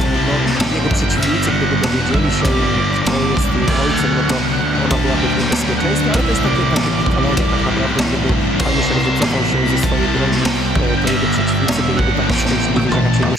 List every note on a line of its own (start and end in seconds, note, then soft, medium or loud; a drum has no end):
0.00 0.53 C2 loud
0.00 0.14 C3 medium
0.00 0.17 G3 medium
0.00 0.16 C4 medium
0.00 0.14 E4 medium
0.00 0.57 A5 loud
0.15 0.29 G3 medium
0.15 0.31 C4 medium
0.15 0.31 E4 medium
0.29 0.58 C3 medium
0.29 0.47 G3 medium
0.29 0.45 C4 medium
0.29 0.44 E4 medium
0.45 0.59 G3 medium
0.45 0.60 C4 medium
0.45 0.61 E4 medium
0.45 muted overdriven electric guitar stroke medium
0.45 snare soft
0.57 0.87 A1 loud
0.57 0.88 C3 loud
0.57 0.89 G3 medium
0.57 0.89 C4 loud
0.57 1.22 G5 loud
0.57 snare loud
0.57 ride bell medium
0.62 0.90 E4 loud
0.90 1.18 G1 loud
0.90 1.18 G2 medium
0.90 1.19 D3 loud
0.90 1.07 G3 loud
0.90 1.05 B3 loud
0.90 1.05 D4 medium
0.90 kick loud
1.05 1.21 G3 medium
1.05 1.21 B3 medium
1.05 1.23 D4 medium
1.17 1.49 G1 loud
1.17 1.81 G2 medium
1.17 1.49 D3 loud
1.17 1.51 E5 loud
1.22 1.50 G3 loud
1.22 1.51 B3 loud
1.22 1.53 D4 medium
1.22 ride bell medium
1.46 1.82 D3 medium
1.46 2.13 F#5 medium
1.51 1.79 G1 medium
1.51 1.82 G3 medium
1.51 1.83 B3 medium
1.51 1.85 D4 medium
1.69 muted overdriven electric guitar stroke soft
1.82 2.10 E1 medium
1.82 2.28 G2 medium
1.82 2.13 D3 medium
1.82 2.00 G3 loud
1.82 1.98 B3 loud
1.82 1.98 D4 loud
1.82 snare loud
1.82 ride bell medium
1.98 2.13 G3 medium
1.98 2.13 B3 medium
1.98 2.14 D4 medium
2.10 2.41 G1 loud
2.10 2.60 D3 medium
2.10 2.41 E5 medium
2.10 muted distorted electric guitar stroke soft
2.10 kick medium
2.15 2.31 G3 medium
2.15 2.29 B3 medium
2.15 2.28 D4 medium
2.29 2.61 G3 medium
2.29 2.60 B3 medium
2.29 2.58 D4 medium
2.42 2.99 G1 loud
2.42 3.01 D5 loud
2.42 kick loud
2.42 ride bell medium
2.60 2.75 G3 medium
2.60 2.76 B3 medium
2.60 2.77 D4 medium
2.75 3.04 D3 medium
2.75 2.91 G3 medium
2.75 2.89 B3 medium
2.75 2.87 D4 medium
2.89 3.06 G3 medium
2.89 3.06 B3 medium
2.89 3.07 D4 medium
2.89 muted overdriven electric guitar stroke medium
3.02 3.33 G1 medium
3.02 3.65 G2 medium
3.02 3.35 D3 loud
3.02 3.47 D5 medium
3.06 3.36 G3 loud
3.06 3.38 B3 loud
3.06 3.39 D4 loud
3.06 snare loud
3.06 ride bell medium
3.36 3.64 C#2 medium
3.36 3.65 D3 medium
3.36 3.54 G3 medium
3.36 3.52 B3 medium
3.36 3.50 D4 medium
3.36 kick medium
3.52 3.67 G3 medium
3.52 3.66 B3 medium
3.52 3.65 D4 medium
3.62 3.96 D5 medium
3.66 3.95 D2 medium
3.66 3.96 D3 medium
3.66 3.97 F#3 medium
3.66 3.99 A3 loud
3.66 4.00 D4 loud
3.66 kick loud
3.66 crash loud
3.93 4.87 F#5 medium
3.98 4.26 D2 loud
3.98 4.28 D3 medium
3.98 4.29 F#3 medium
3.98 4.31 A3 medium
3.98 4.31 D4 medium
4.14 muted overdriven electric guitar stroke medium
4.29 4.57 C2 medium
4.29 4.59 D3 medium
4.29 4.47 F#3 loud
4.29 4.46 A3 loud
4.29 4.43 D4 loud
4.29 snare loud
4.29 ride bell medium
4.45 4.60 F#3 medium
4.45 4.60 A3 medium
4.45 4.59 D4 medium
4.59 4.87 D2 medium
4.59 5.05 D3 medium
4.59 4.77 F#3 medium
4.59 4.75 A3 medium
4.59 4.74 D4 medium
4.59 muted distorted electric guitar stroke soft
4.75 5.08 F#3 medium
4.75 5.06 A3 medium
4.75 5.05 D4 medium
4.88 5.46 D2 loud
4.88 6.12 D3 medium
4.88 5.17 A5 loud
4.88 kick loud
4.88 ride bell medium
4.92 6.12 A3 medium
4.92 6.13 D4 loud
5.06 5.21 F#3 medium
5.06 5.22 A3 medium
5.06 5.24 D4 medium
5.18 5.51 D3 medium
5.18 5.78 G5 medium
5.22 5.39 F#3 medium
5.22 5.38 A3 medium
5.22 5.36 D4 medium
5.37 5.52 F#3 medium
5.37 5.54 A3 medium
5.37 5.55 D4 medium
5.37 muted overdriven electric guitar stroke medium
5.37 snare soft
5.51 5.79 D2 medium
5.51 5.82 D3 loud
5.51 5.84 F#3 loud
5.51 5.86 A3 loud
5.51 snare loud
5.51 ride bell medium
5.56 5.86 D4 loud
5.78 6.12 F#5 medium
5.82 6.10 D2 loud
5.82 6.12 D3 medium
5.82 6.02 F#3 medium
5.87 6.00 A3 medium
5.87 5.99 D4 medium
6.00 6.14 F#3 medium
6.00 6.13 A3 medium
6.00 6.13 D4 medium
6.11 6.41 C2 loud
6.11 7.34 A2 loud
6.11 6.44 C3 medium
6.11 6.45 E3 loud
6.11 6.44 E5 medium
6.11 kick loud
6.11 ride bell medium
6.16 6.45 A3 loud
6.16 6.48 E4 loud
6.44 6.72 C2 medium
6.44 6.75 C3 medium
6.44 6.76 E3 medium
6.44 6.76 A3 medium
6.44 6.78 E4 medium
6.44 7.63 D5 medium
6.60 muted overdriven electric guitar stroke medium
6.75 7.03 A1 medium
6.75 7.06 C3 loud
6.75 6.94 E3 loud
6.75 6.92 A3 loud
6.75 6.90 E4 loud
6.75 snare loud
6.75 ride bell medium
6.91 7.07 E3 medium
6.91 7.07 A3 medium
6.91 7.07 E4 medium
7.06 7.33 C2 medium
7.06 7.52 C3 medium
7.06 7.24 E3 medium
7.06 7.22 A3 medium
7.06 7.21 E4 medium
7.06 muted distorted electric guitar stroke soft
7.06 kick medium
7.22 7.56 E3 medium
7.22 7.54 A3 medium
7.22 7.53 E4 medium
7.36 7.92 C2 loud
7.36 8.57 A2 medium
7.36 8.60 E3 medium
7.36 8.59 A3 loud
7.36 kick loud
7.36 ride bell medium
7.53 7.69 E3 medium
7.53 7.68 A3 medium
7.53 7.70 E4 medium
7.67 7.97 C3 medium
7.67 7.85 E3 medium
7.67 7.83 A3 medium
7.67 7.82 E4 medium
7.82 7.99 E3 medium
7.82 7.99 A3 medium
7.82 8.01 E4 medium
7.82 muted overdriven electric guitar stroke medium
7.98 8.25 C2 loud
7.98 8.27 C3 medium
7.98 8.29 E3 loud
7.98 8.29 A3 loud
7.98 8.31 E4 loud
7.98 snare loud
7.98 ride bell medium
8.28 8.56 G2 medium
8.28 8.56 C3 medium
8.28 8.47 E3 medium
8.28 8.44 A3 medium
8.28 8.43 E4 medium
8.28 kick medium
8.44 8.58 E3 medium
8.44 8.58 A3 medium
8.44 8.61 E4 medium
8.58 8.87 C2 loud
8.58 8.88 C3 medium
8.58 8.90 G3 loud
8.58 8.91 C4 medium
8.58 8.92 E4 loud
8.58 8.89 C6 loud
8.58 kick loud
8.58 crash loud
8.89 9.18 C2 medium
8.89 9.19 C3 medium
8.89 9.20 G3 medium
8.89 9.21 C4 medium
8.89 9.23 E4 medium
8.89 9.21 C6 loud
9.07 muted overdriven electric guitar stroke medium
9.20 9.49 A1 medium
9.20 9.51 C3 loud
9.20 9.38 G3 loud
9.20 9.36 C4 loud
9.20 9.35 E4 loud
9.20 9.32 C6 loud
9.20 snare loud
9.20 ride bell medium
9.32 9.52 E4 medium
9.32 9.84 B5 loud
9.38 9.50 G3 medium
9.38 9.51 C4 medium
9.52 9.80 C2 loud
9.52 9.98 C3 medium
9.52 9.70 G3 medium
9.52 9.68 C4 medium
9.52 muted distorted electric guitar stroke medium
9.56 9.67 E4 medium
9.67 9.99 G3 medium
9.67 9.98 C4 medium
9.67 9.96 E4 medium
9.82 10.38 C2 loud
9.82 10.73 C3 medium
9.82 10.74 G3 loud
9.82 10.74 C4 medium
9.82 10.42 A5 loud
9.82 kick loud
9.82 ride bell medium
9.97 10.14 G3 medium
9.97 10.14 C4 medium
9.97 10.16 E4 medium
10.13 10.42 C3 medium
10.13 10.31 G3 medium
10.13 10.29 C4 medium
10.13 10.27 E4 medium
10.28 10.43 G3 medium
10.28 10.44 C4 medium
10.28 10.46 E4 medium
10.28 muted overdriven electric guitar stroke medium
10.28 snare soft
10.42 10.72 C2 medium
10.42 10.72 C3 medium
10.42 10.73 G3 medium
10.42 10.74 C4 loud
10.42 11.07 G5 loud
10.42 snare loud
10.42 ride bell medium
10.47 10.74 E4 loud
10.74 11.03 G1 medium
10.74 11.04 G2 medium
10.74 11.05 D3 medium
10.74 10.91 G3 loud
10.74 10.90 B3 medium
10.74 10.88 D4 loud
10.74 kick loud
10.89 11.05 G3 medium
10.89 11.06 B3 medium
10.89 11.07 D4 medium
11.04 11.33 G1 loud
11.04 11.65 G2 medium
11.04 11.35 D3 medium
11.04 11.37 G3 medium
11.04 11.37 B3 loud
11.04 11.34 E5 medium
11.04 ride bell medium
11.08 11.39 D4 loud
11.35 11.64 G1 medium
11.35 11.66 D3 medium
11.35 11.67 G3 medium
11.35 11.68 B3 medium
11.35 11.93 E5 medium
11.40 11.69 D4 medium
11.54 muted overdriven electric guitar stroke soft
11.67 11.96 E1 medium
11.67 12.13 G2 loud
11.67 11.98 D3 medium
11.67 11.84 G3 loud
11.67 11.83 B3 medium
11.67 11.81 D4 loud
11.67 snare loud
11.67 ride bell medium
11.82 11.98 G3 medium
11.82 11.98 B3 medium
11.82 11.98 D4 medium
11.97 12.26 G#1 loud
11.97 12.28 G2 medium
11.97 12.28 D3 medium
11.97 12.27 G3 medium
11.97 12.17 G3 medium
11.97 12.27 F#5 medium
11.97 muted distorted electric guitar stroke soft
11.97 kick medium
12.01 12.15 B3 medium
12.01 12.14 D4 medium
12.14 12.29 G3 medium
12.14 12.29 B3 medium
12.14 12.27 D4 medium
12.27 12.84 A1 loud
12.27 12.75 A2 medium
12.27 12.59 E3 medium
12.27 12.48 A3 loud
12.27 12.89 G5 medium
12.27 kick loud
12.27 snare medium
12.31 12.46 C4 loud
12.31 12.44 E4 loud
12.45 12.62 C4 medium
12.45 12.63 E4 medium
12.45 snare medium
12.49 12.60 A3 medium
12.61 12.91 E3 medium
12.61 12.79 A3 medium
12.61 12.77 C4 medium
12.61 12.76 E4 medium
12.76 12.92 A3 medium
12.76 12.92 C4 medium
12.76 12.93 E4 medium
12.76 muted overdriven electric guitar stroke medium
12.76 high tom medium
12.89 13.18 A1 medium
12.89 13.36 A2 medium
12.89 13.21 E3 medium
12.89 13.22 A3 loud
12.89 13.33 A5 medium
12.89 mid tom loud
12.94 13.24 C4 loud
12.94 13.25 E4 loud
13.21 13.36 E2 medium
13.21 13.36 E3 medium
13.21 13.36 A3 medium
13.21 13.36 C4 medium
13.21 floor tom loud
13.26 13.36 E4 medium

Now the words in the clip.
no, jego przeciwnicy, gdyby dowiedzieli się, kto jest jej ojcem, no to ona byłaby w niebezpieczeństwie, ale to jest takie, takie pitolenie. Tak naprawdę, gdyby Punisher wycofał się ze swojej drogi, e, to jego przeciwnicy byliby tak szczęśliwi, że raczej nie